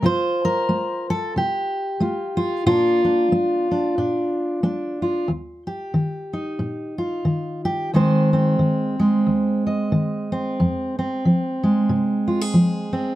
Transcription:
steel-string acoustic guitar
0.02 C3 F4 C5
0.45 A#4
0.69 A3
1.10 A4
1.36 C3 G4
2.00 A3 F4
2.37 F4
2.66 A#2 A#3 D4 F4
3.05 D4
3.32 A#3
3.71 D4
3.98 A#2 D4
4.63 A#3 D4
5.02 F4
5.28 D#2
5.67 G4
5.94 D#3
6.33 D#4
6.59 A#2
6.98 F4
7.25 D#3
7.65 G4
7.94 D#2 D#3 G#3 C4 C5
8.33 C4
8.59 D#3
8.99 G#3
9.27 D#2
9.67 D#5
9.92 D#3
10.32 C4
10.60 F2
10.99 C4
11.25 F3
11.63 G#3
11.89 C3
12.28 F4
12.41 G#4
12.54 F3
12.93 C4

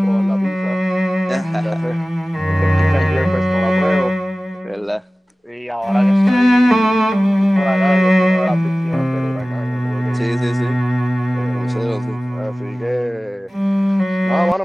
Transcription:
cello
Already playing: G3
0.45 F#3
1.44 E3
2.36 F#2 D#3
3.25 F#3
5.85 G3
6.28 B3
6.71 A3
7.13 G3
7.56 F#3
8.47 E3
8.93 C3
9.40 B2
13.51 G3
14.00 F#3
14.47 G3

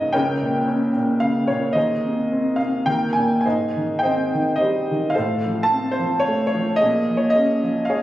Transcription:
upright piano
Already playing: C#2 G#2 C#3 F3 F4 G#4 C#5 D#5
0.13 C#2 A#4 C#5 G5
0.41 A#2
0.68 C#4
0.95 A#2
1.20 C#3 F5
1.47 A#2 C#5
1.73 D#2 G#4 C5 D#5
2.04 C3
2.32 C4
2.56 C3 F5
2.86 D#2 A#4 G5
3.13 G#5
3.17 A#2
3.41 G#5
3.46 G#2 C5 D#5
3.77 D#3
3.99 G5
4.03 C4 C5 D#5
4.34 D#3
4.56 D#5
4.60 G3 G4 C5
4.91 D#3
5.10 F5
5.15 A2 A4 C5
5.46 F3
5.63 A5
5.72 C4
5.92 C5
5.99 F3
6.20 C#5
6.28 A3
6.47 C#5
6.55 F3
6.76 D#5
6.81 A#2 G#4
7.10 F3
7.17 C#5
7.30 D#5
7.35 C#4 G#4
7.63 F3
7.85 F5
7.90 G#3 G#4 C#5

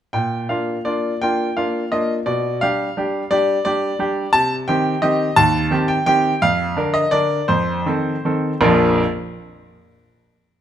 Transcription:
grand piano
0.13 A#2 G5
0.49 A#3 D4 F4 F5
0.85 A#3 D4 F4 D5
1.22 A#3 D4 F4 G5
1.57 A#3 D4 F4 F5
1.92 A#3 D4 F4 D#5
2.26 B2 D5
2.61 G3 D4 G4 F5
2.97 G3 D4 G4
3.31 G3 D4 G4 D5
3.65 G3 D4 G4 D5
3.99 G3 D4 G4
4.33 C3 A5
4.68 D#3 C4 G4 G5
5.02 D#3 C4 G4 D#5
5.36 D#2 A5
5.71 D#3 C4 G4
5.88 G5
6.06 D#3 C4 G4 G5
6.42 F2 F5
6.77 D3 D4 A#4
6.94 D#5
7.11 D3 D4 A#4 D5
7.48 F2 C5
7.86 D#3 C4 A4
8.25 D#3 C4 A4
8.61 A#1 F2 F3 A#3 D4 F4 A#4

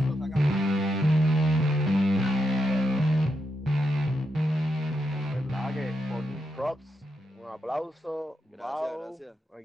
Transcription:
distorted electric guitar
Already playing: C2
0.36 D2
0.50 G2
1.02 D#2
1.61 D2
1.87 G2
2.18 C2
2.99 D#2
3.26 C2
3.66 D2
4.08 C2
4.35 D#2
4.93 D2
5.35 C2
5.50 C2
6.34 D#2
6.60 C2
7.02 D2
7.18 G2
7.70 D#2
8.27 D2
8.54 G2

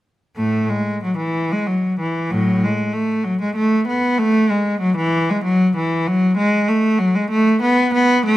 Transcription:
cello
0.37 A2 A3
0.69 G#3
1.04 F#3
1.17 E3
1.52 G#3
1.66 F#3
2.00 E3
2.30 A2 F#3
2.64 G#3
2.93 A3
3.24 F#3
3.41 G#3
3.56 A3
3.88 B3
4.18 A3
4.50 G#3
4.81 F#3
4.97 E3
5.30 G#3
5.44 F#3
5.76 E3
6.07 F#3
6.37 G#3
6.68 A3
6.99 F#3
7.15 G#3
7.30 A3
7.62 B3
7.94 B3
8.26 A3

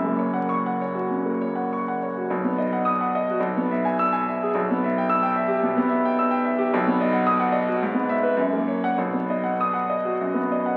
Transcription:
grand piano
Already playing: F#1 F#2
0.04 A#3
0.19 C#5
0.34 F#5
0.49 C#6
0.66 F#5
0.81 C#5
0.95 F#4
1.11 C#3
1.26 A#3
1.41 C#5
1.55 F#5
1.73 C#6
1.88 F#5
2.03 C#5
2.17 F#4
2.30 B1
2.44 B3
2.58 D#5
2.73 F#5
2.85 D#6
3.01 F#5
3.15 D#5
3.31 F#4
3.40 B1
3.57 B3
3.71 E5
3.85 G#5
3.99 E6
4.12 G#5
4.28 E5
4.43 G#4
4.55 B1
4.71 B3
4.84 E5
4.98 G5
5.09 E6
5.23 G5
5.36 E5
5.48 G4
5.63 B2
5.77 B3
5.89 E5
6.05 G5
6.19 E6
6.31 G5
6.45 E5
6.58 G4
6.74 B1
6.87 B3
7.01 D#5
7.13 F#5
7.27 D#6
7.40 F#5
7.52 D#5
7.68 F#4
7.83 G#2
7.94 B3
8.09 E5
8.23 B4
8.37 F#2
8.53 A#3
8.68 C#5
8.84 F#5
8.98 B1
9.13 B3
9.30 D#5
9.44 F#5
9.61 D#6
9.73 F#5
9.90 D#5
10.05 F#4
10.21 F#2
10.34 B3
10.52 D#5
10.66 F#5

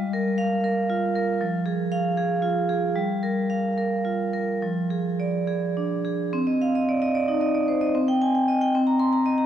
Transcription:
vibraphone
Already playing: G3
0.13 A#4
0.38 F5
0.64 A#4
0.90 F4
1.16 A#4
1.41 F3
1.66 G#4
1.92 F5
2.17 G#4
2.42 F4
2.69 G#4
2.95 G3
3.23 A#4
3.50 F5
3.78 A#4
4.05 F4
4.33 A#4
4.62 F3
4.90 G#4
5.20 D5
5.48 G#4
5.77 D4
6.05 G#4
6.33 C4
6.47 D#5
6.62 F5
6.75 D#5
6.89 D5
7.02 D#5
7.15 D5
7.28 D#4
7.41 D#5
7.55 D5
7.68 C5
7.81 D#5
7.95 C4
8.08 G5
8.22 G#5
8.35 G5
8.48 D#5
8.61 G5
8.75 C4
8.87 A#5
9.00 C6
9.13 A#5
9.26 D#5
9.38 A#5

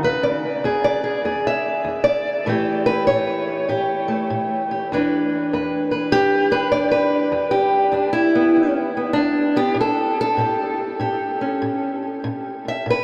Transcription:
steel-string acoustic guitar
0.03 E2 B4
0.23 D5
0.64 E2 G#4
0.84 D5
1.04 G#4
1.25 E2 G#4
1.47 E5
1.85 E2
2.04 D5
2.46 A2 E3 A3 G4
2.86 B4
3.07 A2 C#5
3.69 A2 G4
4.08 A3
4.30 A2
4.71 G4
4.92 E2 E3 D4 B4
5.53 E2 B4
5.91 B4
6.12 E2 G4
6.51 D4 B4
6.72 E2 D5
6.91 B4
7.32 E2
7.51 G4
7.92 E2 D4
8.13 E4
8.35 B3
8.56 E2
8.97 B3
9.13 E2 D4
9.56 B3 G4
9.74 A2
9.81 A4
10.21 A4
10.37 A2 G4
10.99 A2 G4
11.41 C#4
11.62 A2
12.24 A2
12.68 E5
12.86 A2
12.90 B4

